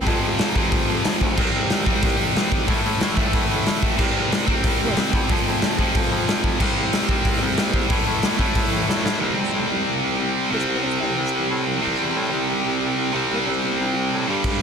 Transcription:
Already playing: C4
0.06 F2 C3 F3, kick, open hi-hat
0.23 F2
0.39 F2, snare, open hi-hat
0.55 F2 C3 F3, kick
0.72 F2, kick, open hi-hat
0.88 F2
1.04 F2, snare, open hi-hat
1.21 D2, kick
1.37 C2 C3 G3 C4, kick, crash
1.53 C2
1.70 C2, snare, open hi-hat
1.86 C2 C3 G3 C4, kick
2.02 C2, kick, open hi-hat
2.19 C2
2.36 C2, snare, open hi-hat
2.52 C2, kick
2.67 A2 E3 A3, kick, open hi-hat
2.85 A2
3.01 A2, snare, open hi-hat
3.16 A2 E3 A3, kick
3.33 A2, kick, open hi-hat
3.50 A2
3.66 A2, snare, open hi-hat
3.83 kick
3.97 C2 C3 G3 C4, kick, crash
4.15 C2
4.32 C2, snare, open hi-hat
4.46 C2 C3 G3 C4, kick
4.64 C2, kick, open hi-hat
4.81 C2
4.96 C2, snare, open hi-hat
5.13 E2, kick
5.29 F2 C3 F3, kick, open hi-hat
5.46 F2
5.62 F2, snare, open hi-hat
5.78 F2 C3 F3, kick
5.95 F2, kick, open hi-hat
6.11 F2
6.27 F2, snare, open hi-hat
6.44 F2, kick
6.60 C2 C3 G3 C4, kick, crash
6.76 C2
6.92 C2, snare, open hi-hat
7.08 C2 C3 G3 C4, kick
7.25 C2, kick, open hi-hat
7.41 C2
7.57 C2, snare, open hi-hat
7.73 C2, kick
7.89 A2 E3 A3, kick, open hi-hat
8.06 A2
8.22 A2, snare, open hi-hat
8.38 A2 E3 A3, kick
8.55 A2, kick, open hi-hat
8.71 A2
8.88 A2, snare
9.04 A2, snare
9.19 C2 C3 G3 C4
9.37 E2
9.53 A2
9.70 C2
9.86 C2
10.02 C2
10.18 C2
10.51 C2 C3 G3 C4
10.68 C2
10.84 C2
11.01 C2
11.17 C2
11.34 C2
11.50 A2
11.66 C2
11.82 C2 C3 G3 C4
11.98 E2
12.15 A2
12.31 C2
12.48 C2
12.64 C2
12.80 C2
12.97 C2
13.13 C2 C3 G3 C4
13.30 C2
13.46 C2
13.63 C2
13.80 C2
13.96 C2
14.12 A2
14.27 G2 D3 G3
14.44 G2, kick, crash

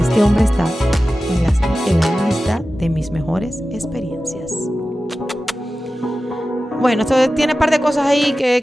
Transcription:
Already playing: B2 B3 D#4 E4 F#4 G#4 A#4 C#5 C#6
0.10 C#4 E4 G#4 E5, open hi-hat
0.25 B1, closed hi-hat
0.38 B3 E4 F#4 G#4 C#5, kick, closed hi-hat
0.53 closed hi-hat
0.65 open hi-hat
0.80 B1 B3 C#4 E4 F#4 G#4 C#5, closed hi-hat
0.93 kick, clap, closed hi-hat
1.07 muted clean electric guitar stroke, closed hi-hat
1.20 B1 B3 E4 F#4 G#4 C#5, muted clean electric guitar stroke, open hi-hat
1.35 B1, closed hi-hat
1.48 kick, closed hi-hat
1.62 B1 B3 C#4 E4 F#4 G#4 C#5, closed hi-hat
1.75 open hi-hat
1.90 E2, closed hi-hat
2.03 B3 C#4 E4 F#4 G#4 C#5, clap, closed hi-hat
2.18 closed hi-hat, high tom
2.31 open hi-hat, mid tom
2.46 closed hi-hat, mid tom
2.57 E3 B3 C#4 D#4 E4 B4 D#5, impact
2.85 D#5
3.00 C#4 D#4 E4 B4
3.41 C#5, muted clean electric guitar stroke
3.83 C#4 D#4 E4 B4
4.10 C#4 D#4 E4 B4
4.23 B4
4.50 B3 D#4 F#4 G#4 A#4 F#5
5.20 B3 F#4 G#4 C#5
5.61 muted clean electric guitar stroke
6.03 B3 F#4 G#4 A#4
6.30 B3 F#4 G#4 A#4
6.70 B3 C#4 D#4 F#4 A#4 C#5
7.26 D#5
7.41 B3 C#4 D#4 A#4
7.81 C#5, muted clean electric guitar stroke
8.23 B3 C#4 D#4 C#5

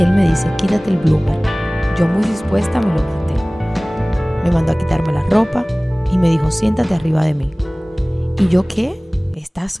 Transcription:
Already playing: G1 G3 C4 D4 F4 A4 C5 G5
0.13 muted conga
0.29 B1 G3 D4 F4 A4 B4, kick, closed hi-hat, high conga
0.38 C5
0.68 snare, clap, closed hi-hat
0.90 muted conga, high conga
1.07 G#1, closed hi-hat
1.28 C4 F4 A4, kick
1.44 A1 A3 D4 E4 G4 B4 D5, kick, closed hi-hat, muted conga, low conga
1.65 muted conga, high conga
1.83 kick, closed hi-hat
2.06 high conga
2.20 muted fingered electric bass stroke, snare, clap, closed hi-hat, muted conga
2.45 E2, high conga
2.60 A3 E4 G4 B4, closed hi-hat, low conga
2.64 C#5
2.83 high conga
2.98 D2, kick, closed hi-hat, muted conga, low conga
3.20 E2, muted conga
3.35 F#5 A5, kick, closed hi-hat, high conga
3.60 A1 D5 F#5
3.75 C#5 E5, snare, clap, closed hi-hat
3.80 A4
3.97 A1 B4 D5, muted conga, high conga
4.13 E1 A4 C#5, kick, closed hi-hat
4.18 A4
4.37 D#1 G4 B4
4.51 E1 E3 E4 F#4 B4, kick, closed hi-hat
4.56 A4 C#5
4.64 D5
4.90 kick, closed hi-hat
5.14 F#1
5.30 D5, snare, clap, closed hi-hat
5.53 muted fingered electric bass stroke
5.69 B1, closed hi-hat
5.92 A4
6.06 kick, closed hi-hat
6.44 A1, kick, closed hi-hat
6.68 E2
6.83 snare, clap, closed hi-hat
7.22 closed hi-hat
7.43 kick
7.58 E3 E4 F#4, kick, closed hi-hat
7.63 A4 B4
7.98 E1, kick, closed hi-hat
8.37 snare, clap, closed hi-hat
8.76 closed hi-hat
9.13 F#1, kick, closed hi-hat

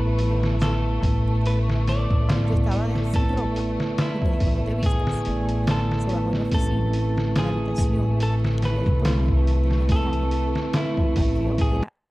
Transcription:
Already playing: A1 A3 B3 E4 B4
0.19 open hi-hat
0.43 snare
0.61 A4, snare, open hi-hat, tabla na
1.03 A1, kick, open hi-hat
1.46 B4, open hi-hat
1.69 snare
1.87 D5, snare, open hi-hat
2.10 A1, kick
2.29 A3 B3 E4 D5, snare, open hi-hat, tabla na
2.53 kick
2.71 open hi-hat
2.95 snare
3.13 A3 B3 E4 A4 B4, kick, open hi-hat
3.37 closed hi-hat
3.56 open hi-hat
3.80 snare
3.98 E4, snare, open hi-hat, tabla na
4.22 kick
4.40 A1, kick, open hi-hat
4.83 G#4, kick, open hi-hat
5.07 snare
5.25 A1 A3 B3 E4 D5, open hi-hat
5.49 closed hi-hat
5.67 A4, snare, open hi-hat, tabla na
5.91 snare
6.09 A3 B3 E4 B4, open hi-hat
6.33 snare
6.51 A1 A3 C4 E4 A4 B4, kick, open hi-hat
6.93 open hi-hat
7.18 snare
7.36 G#4, snare, open hi-hat, tabla na
7.78 A1, kick, open hi-hat
8.20 A4, open hi-hat
8.45 snare
8.62 B4, snare, open hi-hat
8.86 C2, kick
9.05 A3 C4 E4 B4, snare, open hi-hat, tabla na
9.28 kick
9.47 open hi-hat
9.71 snare
9.89 A3 C4 E4 A4 B4, kick, open hi-hat
10.13 closed hi-hat
10.31 open hi-hat
10.55 snare
10.73 E4, snare, open hi-hat, tabla na
10.97 kick
11.16 A1, kick, open hi-hat
11.58 G#4, kick, open hi-hat

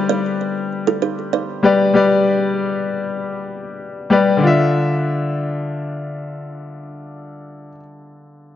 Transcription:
Already playing: G3 G4 B4 D5
0.09 B4 D5
0.87 F4 A4
1.02 G4 B4
1.33 B4 D5
1.63 G3 G4 B4 D5
1.94 G3 G4 B4 D5
4.10 G3 G4 B4 D5
4.37 D3 D4
4.44 F4 E5

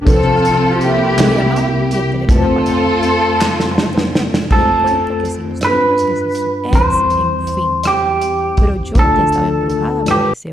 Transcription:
0.05 C2 C3 F3 C4 F4 A4 B4, kick, closed hi-hat
0.15 C5
0.45 closed hi-hat
0.81 A#3 E4 G4, closed hi-hat
1.16 C2 C3 G3 C4 E4 A4, clap, closed hi-hat
1.20 snare
1.25 A#4
1.56 closed hi-hat
1.91 G4, closed hi-hat
2.27 F2 A3 C4 F4 A4, kick, closed hi-hat
2.33 B4
2.39 C5
2.66 closed hi-hat
3.03 closed hi-hat
3.41 snare, clap
3.60 snare
3.78 snare
3.98 snare
4.15 snare
4.34 snare
4.50 F2 G3 C4 F4 A4 C5, kick, crash
4.56 A3
4.87 closed hi-hat
5.25 closed hi-hat
5.60 G2 G3 D4 F4 A4, cross-stick, closed hi-hat
5.65 B4
5.70 B4
5.99 closed hi-hat
6.35 closed hi-hat
6.70 E2 E3 G3 C4 E4, kick, closed hi-hat
6.75 C5
7.10 closed hi-hat
7.47 closed hi-hat
7.83 G4, cross-stick, closed hi-hat
8.21 closed hi-hat
8.57 kick, closed hi-hat
8.95 D2 D3 A3 D4 F4 C5, kick, closed hi-hat
8.99 A4
9.04 D5
9.32 closed hi-hat
9.70 closed hi-hat
10.05 G2 G3 G#3 F4 B4, cross-stick, closed hi-hat
10.11 G4

